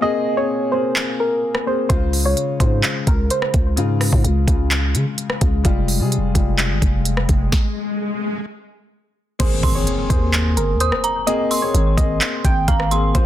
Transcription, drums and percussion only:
0.96 clap loud
1.55 cross-stick medium
1.90 kick loud
1.90 closed hi-hat medium
2.13 open hi-hat medium
2.37 closed hi-hat medium
2.60 kick loud
2.60 closed hi-hat medium
2.83 clap loud
2.83 closed hi-hat medium
3.07 kick loud
3.07 closed hi-hat medium
3.30 closed hi-hat loud
3.42 cross-stick medium
3.54 kick medium
3.54 closed hi-hat medium
3.77 closed hi-hat medium
4.01 cross-stick medium
4.01 open hi-hat medium
4.13 kick medium
4.25 closed hi-hat medium
4.48 kick loud
4.48 closed hi-hat loud
4.71 clap loud
4.71 closed hi-hat medium
4.95 closed hi-hat medium
5.18 closed hi-hat loud
5.30 cross-stick medium
5.41 kick medium
5.41 closed hi-hat medium
5.65 kick loud
5.65 closed hi-hat medium
5.88 open hi-hat medium
6.12 closed hi-hat medium
6.35 kick loud
6.35 closed hi-hat loud
6.59 clap loud
6.59 closed hi-hat medium
6.82 kick loud
6.82 closed hi-hat medium
7.05 closed hi-hat loud
7.17 cross-stick medium
7.29 kick medium
7.29 closed hi-hat medium
7.52 kick loud
7.52 snare loud
9.40 kick loud
9.40 closed hi-hat medium
9.40 crash loud
9.63 kick loud
9.63 open hi-hat medium
9.87 closed hi-hat medium
10.10 kick loud
10.10 closed hi-hat medium
10.33 clap loud
10.33 closed hi-hat medium
10.57 closed hi-hat medium
10.80 closed hi-hat medium
10.92 cross-stick medium
11.04 closed hi-hat medium
11.27 closed hi-hat medium
11.51 open hi-hat medium
11.75 closed hi-hat medium
11.98 kick loud
11.98 closed hi-hat loud
12.21 clap loud
12.21 closed hi-hat medium
12.45 kick loud
12.45 closed hi-hat medium
12.68 kick loud
12.68 closed hi-hat loud
12.80 cross-stick medium
12.91 closed hi-hat medium
13.15 kick loud
13.15 closed hi-hat medium

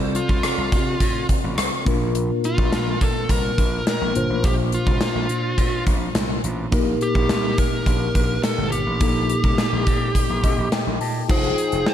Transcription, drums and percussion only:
0.15 closed hi-hat medium
0.29 kick medium
0.43 cross-stick loud
0.43 closed hi-hat medium
0.72 kick medium
0.72 closed hi-hat medium
1.00 kick medium
1.00 closed hi-hat medium
1.29 kick medium
1.29 closed hi-hat medium
1.58 cross-stick loud
1.58 closed hi-hat loud
1.86 kick loud
1.86 closed hi-hat medium
2.15 closed hi-hat medium
2.44 closed hi-hat medium
2.58 kick medium
2.72 snare loud
2.72 closed hi-hat medium
3.01 kick medium
3.01 closed hi-hat medium
3.29 kick medium
3.29 closed hi-hat medium
3.58 kick medium
3.58 closed hi-hat medium
3.87 snare loud
3.87 closed hi-hat loud
4.15 closed hi-hat medium
4.44 kick loud
4.44 closed hi-hat medium
4.72 closed hi-hat medium
4.87 kick medium
5.01 snare loud
5.01 closed hi-hat medium
5.29 closed hi-hat medium
5.58 kick medium
5.58 closed hi-hat medium
5.87 kick medium
5.87 closed hi-hat medium
6.15 snare loud
6.15 closed hi-hat loud
6.44 closed hi-hat medium
6.72 kick loud
6.72 closed hi-hat medium
7.01 closed hi-hat medium
7.15 kick medium
7.29 snare loud
7.29 closed hi-hat medium
7.58 kick medium
7.58 closed hi-hat medium
7.86 kick medium
7.86 closed hi-hat medium
8.15 kick medium
8.15 closed hi-hat medium
8.43 snare loud
8.43 closed hi-hat loud
8.72 closed hi-hat medium
9.00 kick loud
9.00 closed hi-hat medium
9.29 closed hi-hat medium
9.44 kick medium
9.58 snare loud
9.58 closed hi-hat medium
9.87 kick medium
9.87 closed hi-hat medium
10.15 kick medium
10.15 closed hi-hat medium
10.44 kick medium
10.44 closed hi-hat medium
10.72 snare loud
10.72 closed hi-hat loud
11.01 open hi-hat medium
11.29 kick loud
11.29 crash medium
11.44 closed hi-hat medium
11.58 closed hi-hat medium
11.72 closed hi-hat medium
11.87 snare loud

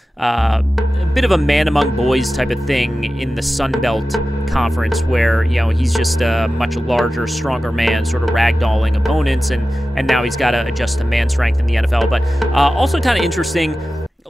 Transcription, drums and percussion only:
0.78 cross-stick medium
1.81 cross-stick medium
3.74 cross-stick medium
4.14 cross-stick medium
4.92 cross-stick medium
5.95 cross-stick medium
6.99 cross-stick medium
7.87 cross-stick medium
8.28 cross-stick medium
9.06 cross-stick medium
10.09 cross-stick medium
12.01 cross-stick medium
12.42 cross-stick medium
13.19 cross-stick medium

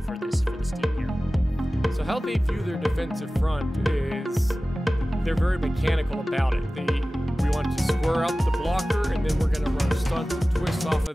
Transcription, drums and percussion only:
0.33 kick loud
0.33 mid tom medium
0.47 cross-stick medium
0.83 kick loud
0.83 cross-stick loud
0.97 mid tom medium
1.34 kick loud
1.73 mid tom medium
1.84 kick loud
1.84 cross-stick loud
2.35 kick loud
2.49 cross-stick medium
2.60 mid tom medium
2.85 kick loud
2.85 cross-stick loud
3.36 kick loud
3.75 mid tom medium
3.86 kick loud
3.86 cross-stick loud
4.36 kick loud
4.36 mid tom medium
4.50 cross-stick medium
4.87 kick loud
4.87 cross-stick loud
5.01 mid tom medium
5.37 kick loud
5.76 mid tom medium
5.87 kick loud
5.87 cross-stick loud
6.38 kick loud
6.52 cross-stick medium
6.63 mid tom medium
6.88 kick loud
6.88 cross-stick loud
7.39 kick loud
7.39 muted conga soft
7.39 djembe tone medium
7.39 shaker medium
7.53 closed hi-hat soft
7.53 shaker soft
7.78 closed hi-hat medium
7.78 mid tom medium
7.78 muted conga soft
7.78 djembe tone medium
7.78 high conga medium
7.78 shaker medium
7.89 kick loud
7.89 cross-stick loud
7.89 shaker medium
8.03 djembe slap medium
8.03 djembe tone medium
8.03 low conga medium
8.03 shaker soft
8.15 high conga medium
8.15 low conga medium
8.28 closed hi-hat medium
8.28 muted conga medium
8.28 shaker medium
8.39 kick loud
8.39 mid tom medium
8.39 djembe tone medium
8.39 shaker medium
8.54 cross-stick medium
8.54 shaker soft
8.65 muted conga soft
8.65 djembe tone medium
8.65 high conga medium
8.79 closed hi-hat soft
8.79 shaker medium
8.90 kick loud
8.90 cross-stick loud
8.90 shaker medium
9.04 closed hi-hat soft
9.04 mid tom medium
9.04 muted conga soft
9.04 djembe tone medium
9.04 shaker soft
9.29 closed hi-hat medium
9.29 djembe tone medium
9.29 high conga medium
9.29 low conga medium
9.29 shaker medium
9.41 kick loud
9.41 muted conga soft
9.41 shaker medium
9.54 closed hi-hat soft
9.54 shaker soft
9.66 djembe tone medium
9.80 closed hi-hat soft
9.80 mid tom medium
9.80 djembe slap medium
9.80 muted conga soft
9.80 high conga medium
9.80 shaker medium
9.91 kick loud
9.91 cross-stick medium
9.91 djembe tone medium
9.91 shaker medium
10.05 closed hi-hat soft
10.05 djembe slap loud
10.05 low conga medium
10.05 shaker soft
10.16 high conga medium
10.30 closed hi-hat medium
10.30 muted conga medium
10.30 djembe tone medium
10.30 shaker medium
10.41 kick loud
10.41 high conga medium
10.41 shaker medium
10.55 cross-stick medium
10.55 djembe tone medium
10.55 shaker soft
10.67 mid tom medium
10.67 djembe slap loud
10.67 muted conga soft
10.67 high conga medium
10.67 low conga medium
10.80 closed hi-hat soft
10.80 shaker medium
10.92 kick loud
10.92 cross-stick loud
10.92 djembe tone medium
10.92 high conga medium
10.92 shaker medium

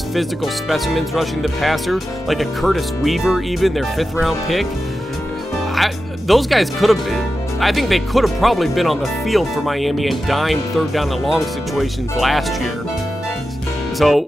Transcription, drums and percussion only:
0.04 open hi-hat soft
0.43 cross-stick medium
0.43 closed hi-hat soft
0.69 open hi-hat soft
0.82 open hi-hat soft
1.21 closed hi-hat medium
1.47 kick medium
1.47 crash medium
2.00 cross-stick medium
2.00 closed hi-hat medium
2.26 open hi-hat soft
2.39 open hi-hat soft
2.78 closed hi-hat soft
3.04 open hi-hat soft
3.17 open hi-hat soft
3.56 cross-stick medium
3.56 closed hi-hat medium
3.83 open hi-hat soft
3.96 open hi-hat soft
4.22 kick medium
4.22 crash medium
4.61 kick medium
4.61 open hi-hat soft
4.75 open hi-hat soft
5.13 cross-stick medium
5.13 closed hi-hat medium
5.39 open hi-hat soft
5.53 open hi-hat soft
5.92 closed hi-hat medium
6.17 open hi-hat soft
6.31 open hi-hat medium
6.70 cross-stick medium
6.70 closed hi-hat medium
6.84 snare soft
6.96 snare soft
6.96 open hi-hat soft
7.09 open hi-hat soft
7.48 closed hi-hat medium
7.75 snare medium
7.75 ride medium
8.26 cross-stick medium
8.26 closed hi-hat soft
8.52 open hi-hat soft
8.65 open hi-hat soft
9.05 closed hi-hat medium
9.30 open hi-hat soft
9.45 open hi-hat soft
9.97 floor tom medium
10.10 snare medium
10.23 kick medium
10.23 crash medium
10.49 kick medium
10.49 crash medium
10.88 open hi-hat soft
11.01 open hi-hat soft
11.41 cross-stick medium
11.41 closed hi-hat medium
11.67 open hi-hat soft
11.80 open hi-hat soft
12.19 closed hi-hat medium
12.44 open hi-hat soft
12.58 open hi-hat soft
12.97 cross-stick medium
12.97 closed hi-hat medium
13.23 open hi-hat soft
13.36 open hi-hat soft
13.62 kick medium
13.62 crash medium

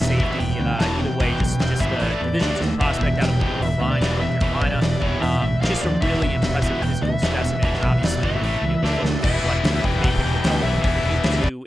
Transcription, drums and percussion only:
0.01 snare loud
0.01 open hi-hat medium
0.20 kick medium
0.40 open hi-hat soft
0.80 snare loud
0.80 open hi-hat soft
1.20 kick loud
1.20 open hi-hat soft
1.40 kick medium
1.60 snare loud
1.60 open hi-hat soft
1.80 kick medium
2.00 open hi-hat soft
2.40 snare loud
2.40 open hi-hat soft
2.61 snare medium
2.81 kick loud
2.81 open hi-hat soft
3.01 kick medium
3.21 snare loud
3.21 open hi-hat soft
3.41 kick medium
3.62 open hi-hat soft
4.02 snare loud
4.02 open hi-hat soft
4.41 kick loud
4.41 open hi-hat medium
4.62 kick medium
4.81 snare loud
4.81 open hi-hat soft
5.02 kick medium
5.23 open hi-hat soft
5.63 snare loud
5.63 open hi-hat soft
6.02 kick loud
6.02 open hi-hat soft
6.13 snare soft
6.22 kick medium
6.42 snare loud
6.42 open hi-hat soft
6.62 kick medium
6.82 open hi-hat soft
7.22 snare loud
7.22 open hi-hat medium
7.63 kick loud
7.63 open hi-hat medium
7.74 snare soft
7.83 kick medium
8.03 snare loud
8.03 open hi-hat medium
8.23 kick medium
8.44 open hi-hat soft
8.85 snare medium
9.05 snare medium
9.24 kick loud
9.24 crash loud
9.64 snare loud
9.64 open hi-hat medium
9.84 kick medium
10.04 kick loud
10.04 open hi-hat medium
10.44 snare loud
10.44 open hi-hat medium
10.84 kick loud
10.84 open hi-hat medium
11.24 snare loud
11.24 open hi-hat medium
11.44 kick medium

